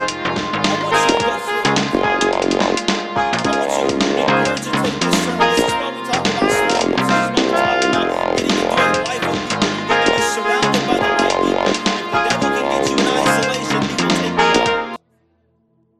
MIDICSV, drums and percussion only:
0, 0, Header, 1, 2, 480
1, 0, Start_track
1, 0, Tempo, 560748
1, 1028, Time_signature, 4, 2, 24, 8
1, 12807, End_track
2, 0, Start_track
2, 0, Title_t, "Drums"
2, 71, Note_on_c, 9, 42, 57
2, 157, Note_off_c, 9, 42, 0
2, 310, Note_on_c, 9, 36, 104
2, 311, Note_on_c, 9, 38, 61
2, 395, Note_off_c, 9, 36, 0
2, 397, Note_off_c, 9, 38, 0
2, 550, Note_on_c, 9, 38, 118
2, 550, Note_on_c, 9, 42, 55
2, 636, Note_off_c, 9, 38, 0
2, 636, Note_off_c, 9, 42, 0
2, 693, Note_on_c, 9, 37, 43
2, 779, Note_off_c, 9, 37, 0
2, 930, Note_on_c, 9, 42, 70
2, 1016, Note_off_c, 9, 42, 0
2, 1027, Note_on_c, 9, 42, 56
2, 1029, Note_on_c, 9, 36, 127
2, 1113, Note_off_c, 9, 42, 0
2, 1115, Note_off_c, 9, 36, 0
2, 1411, Note_on_c, 9, 37, 39
2, 1411, Note_on_c, 9, 42, 67
2, 1497, Note_off_c, 9, 37, 0
2, 1497, Note_off_c, 9, 42, 0
2, 1510, Note_on_c, 9, 38, 124
2, 1510, Note_on_c, 9, 42, 55
2, 1595, Note_off_c, 9, 38, 0
2, 1595, Note_off_c, 9, 42, 0
2, 1750, Note_on_c, 9, 36, 111
2, 1835, Note_off_c, 9, 36, 0
2, 1893, Note_on_c, 9, 42, 68
2, 1978, Note_off_c, 9, 42, 0
2, 1992, Note_on_c, 9, 42, 25
2, 2072, Note_off_c, 9, 42, 0
2, 2072, Note_on_c, 9, 42, 35
2, 2150, Note_off_c, 9, 42, 0
2, 2150, Note_on_c, 9, 42, 42
2, 2229, Note_on_c, 9, 38, 65
2, 2236, Note_off_c, 9, 42, 0
2, 2315, Note_off_c, 9, 38, 0
2, 2374, Note_on_c, 9, 42, 71
2, 2459, Note_off_c, 9, 42, 0
2, 2468, Note_on_c, 9, 37, 38
2, 2468, Note_on_c, 9, 38, 123
2, 2468, Note_on_c, 9, 42, 56
2, 2553, Note_off_c, 9, 37, 0
2, 2553, Note_off_c, 9, 38, 0
2, 2553, Note_off_c, 9, 42, 0
2, 2709, Note_on_c, 9, 36, 113
2, 2795, Note_off_c, 9, 36, 0
2, 2853, Note_on_c, 9, 42, 31
2, 2898, Note_off_c, 9, 42, 0
2, 2898, Note_on_c, 9, 42, 39
2, 2949, Note_off_c, 9, 42, 0
2, 2949, Note_on_c, 9, 36, 127
2, 2949, Note_on_c, 9, 42, 54
2, 3020, Note_off_c, 9, 42, 0
2, 3020, Note_on_c, 9, 42, 57
2, 3035, Note_off_c, 9, 36, 0
2, 3105, Note_off_c, 9, 42, 0
2, 3331, Note_on_c, 9, 36, 110
2, 3332, Note_on_c, 9, 37, 37
2, 3332, Note_on_c, 9, 42, 67
2, 3416, Note_off_c, 9, 36, 0
2, 3418, Note_off_c, 9, 37, 0
2, 3418, Note_off_c, 9, 42, 0
2, 3429, Note_on_c, 9, 38, 127
2, 3429, Note_on_c, 9, 42, 54
2, 3515, Note_off_c, 9, 38, 0
2, 3515, Note_off_c, 9, 42, 0
2, 3810, Note_on_c, 9, 36, 65
2, 3812, Note_on_c, 9, 42, 67
2, 3895, Note_off_c, 9, 36, 0
2, 3898, Note_off_c, 9, 42, 0
2, 3912, Note_on_c, 9, 42, 55
2, 3998, Note_off_c, 9, 42, 0
2, 4146, Note_on_c, 9, 36, 107
2, 4150, Note_on_c, 9, 38, 67
2, 4232, Note_off_c, 9, 36, 0
2, 4235, Note_off_c, 9, 38, 0
2, 4294, Note_on_c, 9, 42, 70
2, 4379, Note_off_c, 9, 42, 0
2, 4391, Note_on_c, 9, 38, 127
2, 4391, Note_on_c, 9, 42, 55
2, 4477, Note_off_c, 9, 38, 0
2, 4477, Note_off_c, 9, 42, 0
2, 4532, Note_on_c, 9, 37, 40
2, 4618, Note_off_c, 9, 37, 0
2, 4771, Note_on_c, 9, 42, 67
2, 4857, Note_off_c, 9, 42, 0
2, 4866, Note_on_c, 9, 36, 126
2, 4870, Note_on_c, 9, 42, 53
2, 4951, Note_off_c, 9, 36, 0
2, 4956, Note_off_c, 9, 42, 0
2, 5251, Note_on_c, 9, 37, 37
2, 5251, Note_on_c, 9, 42, 64
2, 5337, Note_off_c, 9, 37, 0
2, 5337, Note_off_c, 9, 42, 0
2, 5350, Note_on_c, 9, 38, 127
2, 5350, Note_on_c, 9, 42, 53
2, 5436, Note_off_c, 9, 38, 0
2, 5436, Note_off_c, 9, 42, 0
2, 5586, Note_on_c, 9, 36, 110
2, 5672, Note_off_c, 9, 36, 0
2, 5731, Note_on_c, 9, 42, 63
2, 5746, Note_off_c, 9, 42, 0
2, 5746, Note_on_c, 9, 42, 51
2, 5778, Note_off_c, 9, 42, 0
2, 5778, Note_on_c, 9, 42, 34
2, 5796, Note_off_c, 9, 42, 0
2, 5796, Note_on_c, 9, 42, 28
2, 5812, Note_off_c, 9, 42, 0
2, 5812, Note_on_c, 9, 42, 23
2, 5828, Note_off_c, 9, 42, 0
2, 5828, Note_on_c, 9, 42, 54
2, 5914, Note_off_c, 9, 42, 0
2, 6069, Note_on_c, 9, 38, 64
2, 6154, Note_off_c, 9, 38, 0
2, 6310, Note_on_c, 9, 37, 35
2, 6310, Note_on_c, 9, 38, 125
2, 6310, Note_on_c, 9, 42, 51
2, 6396, Note_off_c, 9, 37, 0
2, 6396, Note_off_c, 9, 38, 0
2, 6396, Note_off_c, 9, 42, 0
2, 6547, Note_on_c, 9, 36, 112
2, 6633, Note_off_c, 9, 36, 0
2, 6693, Note_on_c, 9, 42, 67
2, 6778, Note_off_c, 9, 42, 0
2, 6788, Note_on_c, 9, 36, 118
2, 6789, Note_on_c, 9, 42, 50
2, 6873, Note_off_c, 9, 36, 0
2, 6875, Note_off_c, 9, 42, 0
2, 7171, Note_on_c, 9, 36, 106
2, 7173, Note_on_c, 9, 37, 37
2, 7173, Note_on_c, 9, 42, 61
2, 7257, Note_off_c, 9, 36, 0
2, 7258, Note_off_c, 9, 37, 0
2, 7258, Note_off_c, 9, 42, 0
2, 7272, Note_on_c, 9, 38, 119
2, 7272, Note_on_c, 9, 42, 50
2, 7357, Note_off_c, 9, 38, 0
2, 7357, Note_off_c, 9, 42, 0
2, 7651, Note_on_c, 9, 36, 64
2, 7654, Note_on_c, 9, 42, 64
2, 7737, Note_off_c, 9, 36, 0
2, 7739, Note_off_c, 9, 42, 0
2, 7753, Note_on_c, 9, 42, 52
2, 7839, Note_off_c, 9, 42, 0
2, 7989, Note_on_c, 9, 36, 102
2, 7992, Note_on_c, 9, 38, 62
2, 8075, Note_off_c, 9, 36, 0
2, 8078, Note_off_c, 9, 38, 0
2, 8134, Note_on_c, 9, 42, 67
2, 8219, Note_off_c, 9, 42, 0
2, 8232, Note_on_c, 9, 38, 120
2, 8232, Note_on_c, 9, 42, 49
2, 8318, Note_off_c, 9, 38, 0
2, 8318, Note_off_c, 9, 42, 0
2, 8375, Note_on_c, 9, 37, 38
2, 8461, Note_off_c, 9, 37, 0
2, 8613, Note_on_c, 9, 42, 63
2, 8699, Note_off_c, 9, 42, 0
2, 8709, Note_on_c, 9, 36, 116
2, 8713, Note_on_c, 9, 42, 51
2, 8795, Note_off_c, 9, 36, 0
2, 8798, Note_off_c, 9, 42, 0
2, 9096, Note_on_c, 9, 37, 37
2, 9096, Note_on_c, 9, 42, 62
2, 9182, Note_off_c, 9, 37, 0
2, 9182, Note_off_c, 9, 42, 0
2, 9193, Note_on_c, 9, 38, 117
2, 9193, Note_on_c, 9, 42, 53
2, 9279, Note_off_c, 9, 38, 0
2, 9279, Note_off_c, 9, 42, 0
2, 9429, Note_on_c, 9, 36, 104
2, 9514, Note_off_c, 9, 36, 0
2, 9577, Note_on_c, 9, 42, 63
2, 9663, Note_off_c, 9, 42, 0
2, 9673, Note_on_c, 9, 42, 52
2, 9759, Note_off_c, 9, 42, 0
2, 9984, Note_on_c, 9, 38, 61
2, 10053, Note_on_c, 9, 42, 65
2, 10069, Note_off_c, 9, 38, 0
2, 10139, Note_off_c, 9, 42, 0
2, 10152, Note_on_c, 9, 37, 37
2, 10152, Note_on_c, 9, 38, 115
2, 10152, Note_on_c, 9, 42, 51
2, 10238, Note_off_c, 9, 37, 0
2, 10238, Note_off_c, 9, 38, 0
2, 10238, Note_off_c, 9, 42, 0
2, 10388, Note_on_c, 9, 36, 104
2, 10473, Note_off_c, 9, 36, 0
2, 10531, Note_on_c, 9, 42, 62
2, 10617, Note_off_c, 9, 42, 0
2, 10627, Note_on_c, 9, 36, 113
2, 10631, Note_on_c, 9, 42, 54
2, 10713, Note_off_c, 9, 36, 0
2, 10716, Note_off_c, 9, 42, 0
2, 11010, Note_on_c, 9, 36, 103
2, 11014, Note_on_c, 9, 37, 41
2, 11014, Note_on_c, 9, 42, 62
2, 11095, Note_off_c, 9, 36, 0
2, 11099, Note_off_c, 9, 37, 0
2, 11099, Note_off_c, 9, 42, 0
2, 11111, Note_on_c, 9, 38, 116
2, 11111, Note_on_c, 9, 42, 53
2, 11197, Note_off_c, 9, 38, 0
2, 11197, Note_off_c, 9, 42, 0
2, 11490, Note_on_c, 9, 36, 61
2, 11493, Note_on_c, 9, 42, 66
2, 11575, Note_off_c, 9, 36, 0
2, 11579, Note_off_c, 9, 42, 0
2, 11591, Note_on_c, 9, 42, 53
2, 11676, Note_off_c, 9, 42, 0
2, 11828, Note_on_c, 9, 36, 101
2, 11828, Note_on_c, 9, 38, 60
2, 11913, Note_off_c, 9, 36, 0
2, 11914, Note_off_c, 9, 38, 0
2, 11971, Note_on_c, 9, 42, 68
2, 12056, Note_off_c, 9, 42, 0
2, 12067, Note_on_c, 9, 38, 115
2, 12067, Note_on_c, 9, 42, 50
2, 12153, Note_off_c, 9, 38, 0
2, 12153, Note_off_c, 9, 42, 0
2, 12210, Note_on_c, 9, 37, 42
2, 12295, Note_off_c, 9, 37, 0
2, 12450, Note_on_c, 9, 42, 66
2, 12536, Note_off_c, 9, 42, 0
2, 12547, Note_on_c, 9, 42, 54
2, 12548, Note_on_c, 9, 36, 116
2, 12633, Note_off_c, 9, 42, 0
2, 12634, Note_off_c, 9, 36, 0
2, 12807, End_track
0, 0, End_of_file